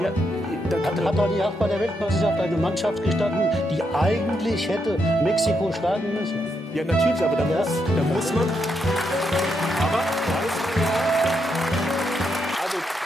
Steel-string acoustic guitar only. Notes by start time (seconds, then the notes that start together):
Already playing: E3 G3 B3 G4
0.15 A2 E3 B3 C#4 E4
0.64 E3 B3 C#4 E4
0.90 E3 B3 C#4 E4
1.12 E3 G3 B3 F#4
1.60 E3 G3 B3 F#4
2.08 A2 E3 A3 C#4 E4
2.56 E3 A3 C#4 E4
3.05 A2 E3 B3 C#4 E4
3.53 E3 B3 C#4 E4
4.02 G3 A3 B3 D4
4.51 G3 A3 B3 D4
4.99 A2 E3 A3 C#4 E4
5.47 E3 A3 C#4 E4
5.74 E3 A3 C#4 E4
5.94 D2 A2 D3 A3 B3 F#4
6.43 D3 A3 B3 F#4
6.70 D3 A3 B3 F#4
6.90 E3 G3 B3 E4
7.38 E3 G3 B3 E4
7.66 E3 G3 B3 E4
7.87 C#3 E3 G3 B3 E4
8.35 E3 G3 B3 E4
8.63 E3 G3 B3 E4
8.83 E3 G3 B3 F#4
9.32 E3 G3 B3 F#4
9.59 E3 G3 B3 F#4
9.80 F#3 A3 C#4 F#4
10.27 F#3 A3 C#4 F#4
10.54 F#3 A3 C#4 F#4
10.75 A2 E3 B3 C#4 E4
11.23 E3 B3 C#4 E4
11.51 E3 B3 C#4 E4
11.72 G3 A3 B3 D4
12.19 G3 A3 B3 D4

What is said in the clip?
Ja, da kann Hat, hat da nicht auch bei der Weltmeisterschaft eine Mannschaft gestanden, die eigentlich hätte Mexiko schlagen müssen? Ja, natürlich, aber dann Ja. muss, dann muss man. Aber da muss man ja. Also,